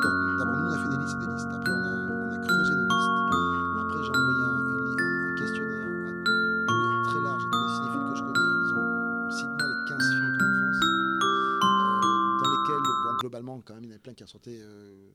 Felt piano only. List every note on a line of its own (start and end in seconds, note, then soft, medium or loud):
0.04 3.27 F#2 medium
0.44 1.25 A#3 soft
0.86 2.45 C#3 soft
1.26 2.07 A#3 soft
1.66 2.47 F#3 medium
2.08 2.88 A#3 soft
2.49 3.29 F#3 soft
2.89 3.30 A#3 medium
3.30 6.64 F2 medium
3.73 4.54 A3 soft
4.14 5.79 C3 medium
4.55 5.39 A3 soft
4.97 5.82 F3 soft
5.40 6.24 A3 soft
5.83 6.66 F3 soft
6.26 6.67 A3 soft
6.68 9.95 A#2 medium
7.10 8.33 F3 soft
7.52 8.74 A#3 soft
7.93 9.54 C#4 soft
8.34 9.95 F3 soft
8.75 9.95 A#3 soft
9.98 13.21 C3 medium
10.40 11.61 G3 soft
10.81 12.01 E4 soft
11.21 12.81 G4 medium
11.62 13.21 G3 soft
12.03 13.21 E4 soft